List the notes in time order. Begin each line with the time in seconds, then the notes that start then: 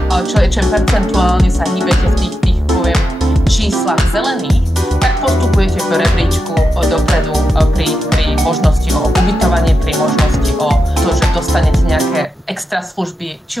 Already playing: C2
0.00 A#3 D4 D#4 G4
0.10 open hi-hat
0.25 closed hi-hat
0.36 B1, kick, closed hi-hat
0.62 A3 C#4 D4 F#4, open hi-hat
0.77 A1, closed hi-hat
0.88 A3 C#4 D4 A4, kick, clap, closed hi-hat
1.03 closed hi-hat
1.14 B1 A3 C#4 D4 F#4, open hi-hat
1.29 closed hi-hat
1.40 kick, closed hi-hat
1.55 B1, closed hi-hat
1.65 A3 C#4 D4 F#4, open hi-hat
1.80 A3 C#4 D4 F#4, closed hi-hat
1.91 B1, kick, clap, closed hi-hat
2.06 A3 C#4 D4 G#4, kick
2.17 open hi-hat
2.32 closed hi-hat
2.43 D2, kick, closed hi-hat
2.69 C4 E4 F4 A4, open hi-hat
2.84 C2, closed hi-hat
2.95 C4 E4 F4 A4, kick, clap, closed hi-hat
3.10 closed hi-hat
3.21 D2 C4 E4 F4 A4, open hi-hat
3.36 kick, closed hi-hat
3.47 kick, closed hi-hat
3.62 D2, closed hi-hat
3.72 C4 E4 F4 G4, open hi-hat
3.88 closed hi-hat
3.98 D2, kick, clap, closed hi-hat
4.13 C4 E4 F4 A4
4.24 open hi-hat
4.39 closed hi-hat
4.50 E2 G3 D5 F#5, kick, closed hi-hat, shaker
4.65 shaker
4.76 D4 F#4 G4 B4, open hi-hat, shaker
4.91 D2, closed hi-hat, shaker
5.02 D4 F#4 G4 E5 G5, kick, clap, closed hi-hat, shaker
5.17 closed hi-hat
5.28 E2 D4 F#4 G4 B4 E5, open hi-hat, shaker
5.43 closed hi-hat, shaker
5.53 kick, closed hi-hat, shaker
5.68 E2, closed hi-hat, shaker
5.79 D4 F#4 G4 B4, open hi-hat, shaker
5.94 D4 F#4 G4 B4, closed hi-hat, shaker
6.05 E2, kick, clap, closed hi-hat, shaker
6.20 D4 F#4 G4 D5, kick
6.31 open hi-hat, shaker
6.46 closed hi-hat, shaker
6.57 C2 D#3 A#3 D#5, kick, closed hi-hat, shaker
6.72 shaker
6.82 A#3 D4 D#4 G4 D5, open hi-hat, shaker
6.98 A#1, closed hi-hat, shaker
7.08 A#3 D4 D#4 G4 D5, kick, clap, closed hi-hat, shaker
7.24 closed hi-hat
7.34 C2 A#3 D4 D#4 G4, open hi-hat, shaker
7.50 kick, closed hi-hat, shaker
7.60 kick, closed hi-hat, shaker
7.75 C2, closed hi-hat, shaker
7.86 A#3 D4 D#4 F4, open hi-hat, shaker
8.01 closed hi-hat, shaker
8.12 C2 D#5, kick, clap, closed hi-hat, shaker
8.27 A#3 D4 D#4 G4
8.38 F#5, open hi-hat, shaker
8.53 closed hi-hat, shaker
8.64 B1 A3 B3 C#5, kick, closed hi-hat, shaker
8.80 shaker
8.89 A3 C#4 D4 F#4, open hi-hat, shaker
9.05 A1, closed hi-hat, shaker
9.15 A3 C#4 D4 A4 G#5, kick, clap, closed hi-hat, shaker
9.31 closed hi-hat
9.41 B1 A3 C#4 D4 F#4 E5, open hi-hat, shaker
9.57 closed hi-hat, shaker
9.67 kick, closed hi-hat, shaker
9.82 B1, closed hi-hat, shaker
9.93 A3 C#4 D4 F#4, open hi-hat, shaker
10.08 A3 C#4 D4 F#4, closed hi-hat, shaker
10.19 B1, kick, clap, closed hi-hat, shaker
10.34 A3 C#4 D4 G#4, kick
10.45 open hi-hat, shaker
10.60 closed hi-hat, shaker
10.70 D2 F3 C5 E5 F5, kick, closed hi-hat, shaker
10.85 shaker
10.96 C4 E4 F4 A4 G5, open hi-hat, shaker
11.12 C2, closed hi-hat, shaker
11.22 C4 E4 F4 A4 A5, kick, clap, closed hi-hat, shaker
11.37 closed hi-hat
11.48 D2 C4 E4 F4 A4, open hi-hat, shaker
11.63 kick, closed hi-hat, shaker
11.74 kick, closed hi-hat, shaker
11.89 D2, closed hi-hat, shaker
12.00 C4 E4 F4 G4, open hi-hat, shaker
12.15 closed hi-hat, shaker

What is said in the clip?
čo je, čo je percentuálne sa hýbete v tých, tých poviem, číslach zelených, tak postupujete v rebríčku dopredu pri, pri možnosti o ubytovanie, pri možnosti o to, že dostanete nejaké extra služby, či